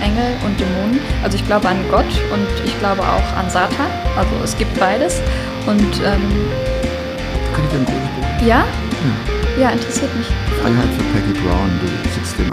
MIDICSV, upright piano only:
0, 0, Header, 1, 2, 480
1, 0, Start_track
1, 0, Tempo, 520833
1, 54, Time_signature, 4, 2, 24, 8
1, 11515, End_track
2, 0, Start_track
2, 0, Title_t, "Upright piano"
2, 0, Program_c, 0, 0
2, 2899, Note_on_c, 0, 76, 75
2, 2937, Note_off_c, 0, 76, 0
2, 2937, Note_on_c, 0, 77, 109
2, 3246, Note_off_c, 0, 77, 0
2, 3258, Note_on_c, 0, 72, 77
2, 3567, Note_off_c, 0, 72, 0
2, 3585, Note_on_c, 0, 77, 81
2, 3735, Note_off_c, 0, 77, 0
2, 3735, Note_on_c, 0, 72, 100
2, 4200, Note_off_c, 0, 72, 0
2, 6743, Note_on_c, 0, 67, 58
2, 6780, Note_off_c, 0, 67, 0
2, 6787, Note_on_c, 0, 68, 86
2, 6933, Note_on_c, 0, 72, 96
2, 6936, Note_off_c, 0, 68, 0
2, 7089, Note_off_c, 0, 72, 0
2, 7103, Note_on_c, 0, 75, 82
2, 7250, Note_on_c, 0, 77, 72
2, 7254, Note_off_c, 0, 75, 0
2, 7407, Note_off_c, 0, 77, 0
2, 7420, Note_on_c, 0, 80, 76
2, 7572, Note_off_c, 0, 80, 0
2, 7582, Note_on_c, 0, 77, 84
2, 8458, Note_off_c, 0, 77, 0
2, 11515, End_track
0, 0, End_of_file